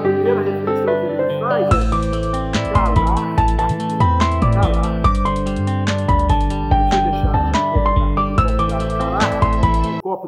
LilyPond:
<<
  \new Staff \with { instrumentName = "Grand piano" } { \time 4/4 \key a \minor \tempo 4 = 144 g'8 g'4 a'8 b'8. c''8. d''8 | e'''8 d'''2 c'''8 b''4 | a''8 a''4 b''8 c'''8 d'''4. | d'''8 c'''2 b''8 a''4 |
g''8 g''4 a''8 b''8. c'''8. d'''8 | e'''8 d'''2 c'''8 b''4 | }
  \new Staff \with { instrumentName = "Soft synth lead" } { \time 4/4 \key a \minor r4. c''8 e''8 d''8 r4 | c''2 d''4 r4 | r4. c''8 e''8 d''4 c''8 | c''2 d''4 r4 |
r4. c''8 e''8 d''8 r4 | c''2 d''4 r4 | }
  \new Staff \with { instrumentName = "String section" } { \time 4/4 \key a \minor <g, d c' g'>1 | r1 | r1 | r1 |
r1 | <a a' c'' e''>1 | }
  \new Staff \with { instrumentName = "Clean electric guitar" } { \clef bass \time 4/4 \key a \minor <g, d g d'>8 d8 g8 c'8 d'8 g,8 d8 g8 | a,8 e8 a8 c'8 e'8 a,8 e8 a8 | a,8 e8 a8 c'8 e'8 a,8 e8 a8 | g,8 d8 g8 c'8 d'8 g,8 d8 g8 |
g,8 d8 g8 c'8 d'8 g,8 d8 g8 | a,8 e8 a8 c'8 e'8 a,8 e8 a8 | }
  \new Staff \with { instrumentName = "808-style bass" } { \clef bass \time 4/4 \key a \minor r1 | a,,2 a,16 a,,16 a,,8 a,,8 r8 | a,,8. e16 r8 e,4 a,8 a,,4 | g,,4~ g,,16 g,4~ g,16 d,8 g,,8. a,,16 |
g,,4~ g,,16 g,,16 d,8 r8 g,,8 g,,4 | a,,2 a,16 a,,16 a,,8 a,,8 r8 | }
  \new DrumStaff \with { instrumentName = "Drums" } \drummode { \time 4/4 r4 r4 r4 r4 | <cymc hh bd>16 hh16 hh16 hh16 hh16 hh16 hh8 <hc hh sn>16 hh16 <hh bd>16 hh16 <hh bd>16 hh16 hh8 | <hh bd>16 hh16 hh16 hh16 hh16 hh16 hh8 <hc hh sn>16 hh16 <hh bd>16 hh16 <hh bd>16 hh16 hh8 | <hh bd>16 hh16 hh16 hh16 hh16 hh16 hh8 <hc hh sn>16 hh16 <hh bd>16 hh16 <hh bd>16 hh16 hh8 |
bd8 <hc sn>8 r16 bd8. <hc sn>8 bd8 bd4 | <hh bd>16 hh16 hh16 hh16 hh16 hh16 hh8 <hc hh sn>16 hh16 <hh bd>16 hh16 <hh bd>16 hh16 hh8 | }
>>